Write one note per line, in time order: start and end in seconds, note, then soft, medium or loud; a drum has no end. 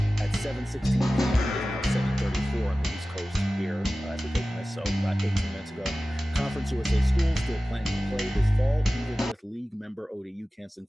0.00 0.32 G#1 medium
0.17 ride medium
0.34 0.82 A#1 medium
0.34 kick soft
0.34 ride medium
0.82 1.32 C2 medium
0.82 hi-hat pedal medium
1.01 snare medium
1.18 snare medium
1.34 1.82 A#1 medium
1.34 kick medium
1.34 crash medium
1.83 2.33 C2 medium
1.83 kick soft
1.83 hi-hat pedal medium
1.83 ride medium
2.18 ride soft
2.34 2.83 C#2 medium
2.34 kick soft
2.34 ride medium
2.84 3.33 F2 medium
2.84 kick soft
2.84 hi-hat pedal medium
2.84 ride medium
3.18 ride soft
3.34 3.83 G2 medium
3.34 kick soft
3.34 ride medium
3.84 4.33 D#2 medium
3.84 kick soft
3.84 hi-hat pedal medium
3.84 ride medium
4.19 ride soft
4.35 4.83 A#2 medium
4.35 kick soft
4.35 ride medium
4.85 5.33 G2 medium
4.85 kick soft
4.85 hi-hat pedal medium
4.85 ride medium
5.19 ride soft
5.35 5.84 E2 medium
5.35 kick soft
5.35 ride medium
5.85 6.34 D#2 loud
5.85 kick soft
5.85 hi-hat pedal medium
5.85 ride medium
6.19 ride soft
6.35 6.84 C#2 medium
6.35 kick soft
6.35 ride medium
6.85 7.34 C2 medium
6.85 kick soft
6.85 hi-hat pedal medium
6.85 ride medium
7.19 ride medium
7.35 7.84 A#1 medium
7.35 kick soft
7.35 ride medium
7.85 8.34 G1 loud
7.85 kick soft
7.85 hi-hat pedal soft
7.85 ride medium
8.19 ride medium
8.35 8.84 G#1 medium
8.35 kick soft
8.85 9.31 A#1 medium
8.85 kick soft
8.85 hi-hat pedal medium
8.85 ride medium
9.19 snare medium
9.19 ride medium